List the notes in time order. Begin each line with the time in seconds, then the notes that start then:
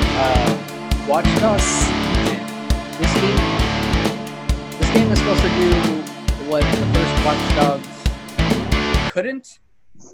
Already playing: D3 A3 D4 F4
0.01 D1 D2 A2 D3, kick, crash
0.25 ride
0.35 A1 A2 E3, kick
0.46 snare, ride
0.68 ride
0.91 kick, ride
1.14 ride
1.24 A1 A2 E3, kick
1.36 D1 D2 A2, snare, ride
1.58 D2 D3 A3 D4, kick, ride
1.80 D1 D2 A2 D3, kick, ride
2.03 ride
2.13 A1 A2 E3, kick
2.26 snare, ride
2.48 ride
2.70 kick, ride
2.93 ride
3.02 A1 A2 E3, kick
3.13 C2 C3 G3 C4, snare, ride
3.36 A1 A2 E3 A3, kick, ride
3.58 D1 D2 A2 D3, kick, crash
3.83 ride
3.92 A1 A2 E3, kick
4.04 snare, ride
4.27 ride
4.49 kick, ride
4.72 ride
4.82 A1 A2 E3, kick
4.94 D1 D2 A2, snare, ride
5.16 D2 D3 A3 D4, kick, ride
5.38 D1 D2 A2 D3, kick, ride
5.61 ride
5.72 A1 A2 E3, kick
5.83 snare, ride
6.07 ride
6.28 kick, ride
6.52 ride
6.61 A1 A2 E3, kick
6.72 D1 D2 A2, snare, ride
6.94 D2 D3 A3 D4, kick, ride
7.17 D1 D2 A2 D3, kick, crash
7.39 ride
7.50 A1 A2 E3, kick
7.61 snare, ride
7.84 ride
8.06 kick, ride
8.28 ride
8.39 A1 A2 E3, kick
8.49 D1 D2 A2, snare, ride
8.72 D2 D3 A3 D4, kick, ride
8.94 D1 D2 A2 D3, kick, ride